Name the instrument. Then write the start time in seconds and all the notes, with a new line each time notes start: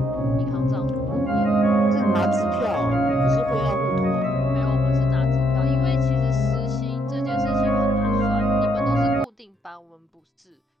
pipe organ
Already playing: D#4
0.15 A#1 A#2 C#4
0.52 C2 C3 C4
0.71 C#2 C#3
0.91 D#2 D#3
1.08 F2 F3 C#4
1.27 G#2 G#3 C4 F5
1.46 D#5
1.63 C#5
2.00 G2 G3 D#4 C5
2.18 F5
2.37 F2 F3 D#5
2.73 A#1 A#2 C#4 C#5
2.92 F5
3.09 C2 C3 D#5
3.47 C#2 C#3 A#3 C#5
3.85 F#2 F#3
4.05 D#5
4.24 C2 C3 C4 E5
4.44 C#4
4.62 C4
4.81 C#4
5.01 C4
5.19 A#3
5.39 C4
5.57 C#4
5.75 C4
6.14 A#3
6.33 G#3
6.51 A#3
6.90 C4
7.08 C#4
7.26 G#1 G#2 C4 F5
7.46 D#5
7.66 C#5
8.03 A#3 C5
8.21 F5
8.40 C4 D#5
8.77 A#1 A#2 C#4 C#5
8.96 F5
9.14 C2 C3 D#5